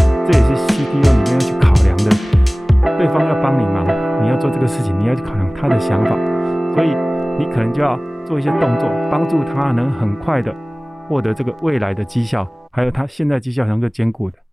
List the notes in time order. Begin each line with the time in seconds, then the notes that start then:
Already playing: F3 C4 G4
0.00 A4 E5
0.30 F3 C4 G4 A4 E5, kick, closed hi-hat
0.69 snare, closed hi-hat
1.03 F3 C4 G4 A4 E5, kick, snare, closed hi-hat
1.26 closed hi-hat
1.40 closed hi-hat
1.62 kick
1.75 kick, closed hi-hat
1.99 closed hi-hat
2.11 snare, closed hi-hat
2.33 kick
2.46 closed hi-hat
2.69 kick
2.82 E3 D4 G4 B4 E5
3.16 E3 D4 G4 B4 E5
3.85 E3 D4 G4 B4 E5
5.67 F3 C4 G4 A4 E5
6.02 F3 C4 G4 A4 E5
6.74 F3 C4 G4 A4 E5
8.47 E3 D4
8.54 G4 B4
8.61 E5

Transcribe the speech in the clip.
这也是 CTO 里面要去考量的。对方要帮你忙，你要做这个事情，你要去考量他的想法，所以你可能就要做一些动作，帮助他能很快的获得这个未来的绩效，还有他现在绩效能够兼顾的。”